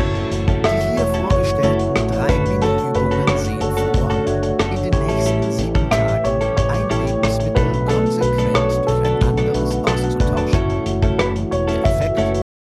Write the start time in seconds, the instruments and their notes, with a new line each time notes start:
Already playing: tine electric piano A3 E4
0.00 fretless electric bass F#1, analog synth pad E3 A3 F#4 C#5, clean electric guitar A3 C#4 E4 A4, tine electric piano F#4 C#5
0.15 closed hi-hat
0.31 fretless electric bass F#1, muted clean electric guitar stroke, closed hi-hat
0.48 clean electric guitar A3 C#4 E4 A4, kick, closed hi-hat
0.64 fretless electric bass F#1, clean electric guitar A3 C#4 E4 A4, grand piano E5, cross-stick, closed hi-hat
0.81 muted clean electric guitar stroke, closed hi-hat
0.97 fretless electric bass E1, grand piano C#5, muted clean electric guitar stroke, closed hi-hat
1.14 clean electric guitar A3 C#4 E4 A4, closed hi-hat
1.30 fretless electric bass F#1, grand piano C#5, muted clean electric guitar stroke, kick, closed hi-hat
1.47 muted clean electric guitar stroke, closed hi-hat
1.63 fretless electric bass F#1, tine electric piano A3 E4 F#4 A4, clean electric guitar A3 C#4 E4 A4, closed hi-hat
1.79 muted clean electric guitar stroke, closed hi-hat
1.96 fretless electric bass A1, cross-stick, closed hi-hat
2.12 muted clean electric guitar stroke, closed hi-hat
2.22 grand piano C#5
2.28 fretless electric bass F#1, analog synth pad D3 F#4, tine electric piano A3 D4 F#4 C#5, clean electric guitar A3 C#4 F#4 A4, grand piano B4, kick, closed hi-hat
2.45 muted clean electric guitar stroke, closed hi-hat
2.61 clean electric guitar A3 C#4 F#4 A4, grand piano A4, closed hi-hat
2.78 muted clean electric guitar stroke, closed hi-hat
2.95 fretless electric bass F#1, grand piano B4, muted clean electric guitar stroke, closed hi-hat
3.11 clean electric guitar A3 C#4 F#4 A4, closed hi-hat
3.27 fretless electric bass F#1, clean electric guitar A3 C#4 F#4 A4, grand piano C#5, cross-stick, closed hi-hat
3.44 muted clean electric guitar stroke, closed hi-hat
3.61 fretless electric bass F#1, grand piano A4, muted clean electric guitar stroke, closed hi-hat
3.77 clean electric guitar A3 C#4 F#4 A4, closed hi-hat
3.93 fretless electric bass F#1, muted clean electric guitar stroke, kick, closed hi-hat
4.10 clean electric guitar A3 C#4 F#4 A4, closed hi-hat
4.26 fretless electric bass F#1, tine electric piano A3 D4 F#4 C#5, muted clean electric guitar stroke, closed hi-hat
4.43 muted clean electric guitar stroke, closed hi-hat
4.59 fretless electric bass F#1, clean electric guitar A3 C#4 F#4 A4, cross-stick, closed hi-hat
4.76 muted clean electric guitar stroke, closed hi-hat
4.92 fretless electric bass A1, tine electric piano A2 A3 E4 G4 C#5, analog synth pad E3 G4, muted clean electric guitar stroke, kick, closed hi-hat
5.09 clean electric guitar G3 C#4 E4 A4, closed hi-hat
5.25 clean electric guitar G3 C#4 E4 A4, closed hi-hat
5.42 closed hi-hat
5.58 fretless electric bass A1, muted clean electric guitar stroke, closed hi-hat
5.75 clean electric guitar G3 C#4 E4 A4, kick, closed hi-hat
5.91 fretless electric bass A1, clean electric guitar G3 C#4 E4 A4, grand piano E5, cross-stick, closed hi-hat
6.08 muted clean electric guitar stroke, closed hi-hat
6.24 fretless electric bass A1, grand piano C#5, muted clean electric guitar stroke, closed hi-hat
6.41 clean electric guitar G3 C#4 E4 A4, closed hi-hat
6.57 fretless electric bass A1, grand piano C#5, muted clean electric guitar stroke, kick, closed hi-hat
6.74 muted clean electric guitar stroke, closed hi-hat
6.90 fretless electric bass A1, clean electric guitar G3 C#4 E4 A4, tine electric piano A3 E4 G4 C#5, closed hi-hat
7.06 muted clean electric guitar stroke, closed hi-hat
7.23 fretless electric bass A1, cross-stick, closed hi-hat
7.40 muted clean electric guitar stroke, closed hi-hat
7.55 fretless electric bass B1, tine electric piano B2 A3 D4 F#4 B4, analog synth pad D3 B3 F#4, clean electric guitar F#3 B3 D4 A4, grand piano B4, kick, closed hi-hat
7.73 muted clean electric guitar stroke, closed hi-hat
7.88 clean electric guitar F#3 B3 D4 A4, grand piano A4, closed hi-hat
8.05 muted clean electric guitar stroke, closed hi-hat
8.21 fretless electric bass B1, grand piano B4, muted clean electric guitar stroke, closed hi-hat
8.38 clean electric guitar F#3 B3 D4 A4, closed hi-hat
8.54 fretless electric bass B1, clean electric guitar F#3 B3 D4 A4, grand piano C#5, cross-stick, closed hi-hat
8.72 muted clean electric guitar stroke, closed hi-hat
8.87 fretless electric bass B1, grand piano A4, muted clean electric guitar stroke, closed hi-hat
9.05 clean electric guitar F#3 B3 D4 A4, closed hi-hat
9.21 fretless electric bass B1, muted clean electric guitar stroke, kick, closed hi-hat
9.37 clean electric guitar F#3 B3 D4 A4, closed hi-hat
9.54 fretless electric bass B1, tine electric piano A3 D4 F#4 B4, muted clean electric guitar stroke, closed hi-hat
9.70 muted clean electric guitar stroke, closed hi-hat
9.87 fretless electric bass B1, clean electric guitar F#3 B3 D4 A4, tine electric piano A5, cross-stick, closed hi-hat
10.04 tine electric piano F#5, muted clean electric guitar stroke, closed hi-hat
10.20 fretless electric bass E1, tine electric piano A3 D4 F#4 B4 D5, muted clean electric guitar stroke, kick, closed hi-hat
10.37 clean electric guitar F#3 B3 D4 A4, closed hi-hat
10.53 fretless electric bass F#1, analog synth pad E3 A3 E4, tine electric piano A3 E4 F#4 C#5, clean electric guitar A3 C#4 E4 A4, kick, closed hi-hat
10.70 closed hi-hat
10.86 fretless electric bass F#1, muted clean electric guitar stroke, closed hi-hat
11.03 clean electric guitar A3 C#4 E4 A4, kick, closed hi-hat
11.18 fretless electric bass F#1, clean electric guitar A3 C#4 E4 A4, grand piano B4, cross-stick, closed hi-hat
11.36 muted clean electric guitar stroke, closed hi-hat
11.51 fretless electric bass E1, grand piano C#5, muted clean electric guitar stroke, closed hi-hat
11.68 clean electric guitar A3 C#4 E4 A4, closed hi-hat
11.84 fretless electric bass F#1, grand piano E5, kick, closed hi-hat
12.01 muted clean electric guitar stroke, closed hi-hat
12.17 fretless electric bass F#1, tine electric piano A3 E4 F#4 C#5, clean electric guitar A3 C#4 E4 A4, closed hi-hat
12.34 muted clean electric guitar stroke, closed hi-hat